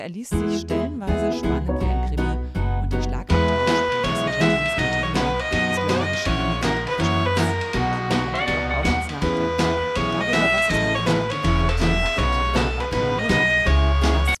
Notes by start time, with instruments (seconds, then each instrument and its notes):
0.31 upright bass E2, steel-string acoustic guitar E3 G#3 B3 E4 G#4
0.69 steel-string acoustic guitar E3 G#3 B3 E4 G#4
1.07 upright bass D#2, steel-string acoustic guitar E3 G#3 B3 E4 G#4
1.30 upright piano B3 E4 G#4 B4
1.43 upright bass C#2, steel-string acoustic guitar E3 G#3 B3 E4 G#4
1.68 upright piano B3 D#4 F#4 C#5
1.80 upright bass B1, steel-string acoustic guitar B2 F#3 B3 D#4 F#4
2.17 steel-string acoustic guitar B2 F#3 B3 D#4 F#4, upright piano B3 D#4 F#4 B4
2.55 upright bass F#1, steel-string acoustic guitar B2 F#3 B3 D#4 F#4
2.91 steel-string acoustic guitar B2 F#3 B3 D#4 F#4, upright piano B3 D#4 F#4 B4
3.29 upright bass E2, steel-string acoustic guitar E3 G#3 B3 E4 G#4, fiddle B4, ride
3.66 steel-string acoustic guitar E3 G#3 B3 E4 G#4, snare, hi-hat pedal, ride
3.92 ride
4.03 upright bass B1, steel-string acoustic guitar E3 G#3 B3 E4 G#4, fiddle C#5, ride
4.27 fiddle D#5
4.40 steel-string acoustic guitar E3 G#3 B3 E4 G#4, fiddle E5, snare, hi-hat pedal, ride
4.65 ride
4.77 upright bass B1, steel-string acoustic guitar B2 F#3 B3 D#4 F#4, fiddle D#5, ride
5.03 fiddle C#5
5.14 steel-string acoustic guitar B2 F#3 B3 D#4 F#4, fiddle B4, snare, hi-hat pedal, ride
5.39 fiddle D#5, ride
5.51 upright bass F#2, steel-string acoustic guitar B2 F#3 B3 D#4 F#4, ride
5.77 fiddle B4
5.88 steel-string acoustic guitar B2 F#3 B3 D#4 F#4, fiddle D#5, snare, hi-hat pedal, ride
6.13 ride
6.25 upright bass A#1, steel-string acoustic guitar E3 A#3 C#4 F#4 A#4, fiddle C#5, ride
6.61 steel-string acoustic guitar E3 A#3 C#4 F#4 A#4, fiddle A#4, snare, hi-hat pedal, ride
6.87 fiddle B4, ride
6.98 upright bass F#2, steel-string acoustic guitar E3 A#3 C#4 F#4 A#4, fiddle C#5, ride
7.25 fiddle B4
7.36 steel-string acoustic guitar E3 A#3 C#4 F#4 A#4, fiddle A#4, snare, hi-hat pedal, ride
7.61 ride
7.73 upright bass B1, steel-string acoustic guitar B2 F#3 B3 D#4 F#4, fiddle F#4, ride
8.10 steel-string acoustic guitar B2 F#3 B3 D#4 F#4, snare, hi-hat pedal, ride
8.34 electric slide guitar D5 F#5, ride
8.46 upright bass C#2, steel-string acoustic guitar B2 F#3 B3 D#4 F#4, electric slide guitar D5 F#5, ride
8.69 electric slide guitar D5 F#5
8.83 upright bass D#2, steel-string acoustic guitar B2 F#3 B3 D#4 F#4, electric slide guitar F#5, snare, hi-hat pedal, ride
9.09 ride
9.21 upright bass E2, steel-string acoustic guitar E3 B3 C#4 G#4, fiddle B4, ride
9.58 steel-string acoustic guitar E3 B3 C#4 G#4, snare, hi-hat pedal, ride
9.95 upright bass B1, steel-string acoustic guitar E3 B3 C#4 G#4, fiddle C#5, ride
10.21 fiddle D#5
10.32 steel-string acoustic guitar E3 B3 C#4 G#4, fiddle E5, snare, hi-hat pedal, ride
10.58 ride
10.69 upright bass A1, steel-string acoustic guitar C#3 E3 A3 C#4 A4, fiddle D#5, ride
10.94 fiddle C#5
11.06 steel-string acoustic guitar C#3 E3 A3 C#4 A4, fiddle B4, snare, hi-hat pedal, ride
11.30 fiddle C#5, ride
11.42 upright bass E1, steel-string acoustic guitar C#3 E3 A3 C#4 A4, ride
11.69 fiddle A4, ride
11.79 steel-string acoustic guitar C#3 E3 A3 C#4 A4, fiddle E5, snare, hi-hat pedal, ride
12.06 ride
12.16 upright bass B1, steel-string acoustic guitar B2 C#3 F#3 B3 D#4 B4, fiddle C#5, ride
12.53 steel-string acoustic guitar B2 C#3 F#3 B3 D#4 B4, fiddle A4, snare, hi-hat pedal, ride
12.80 fiddle B4, ride
12.91 upright bass A1, steel-string acoustic guitar B2 C#3 F#3 B3 D#4 B4, fiddle B4, ride
13.18 fiddle D#5
13.29 upright bass B1, steel-string acoustic guitar B2 C#3 F#3 B3 D#4 B4, fiddle D#5, snare, hi-hat pedal, ride
13.65 upright bass C#2, steel-string acoustic guitar C#3 G#3 C#4 E4 G#4, fiddle C#5, ride
14.01 steel-string acoustic guitar C#3 G#3 C#4 E4 G#4, snare, hi-hat pedal, ride
14.28 electric slide guitar F#5, snare, ride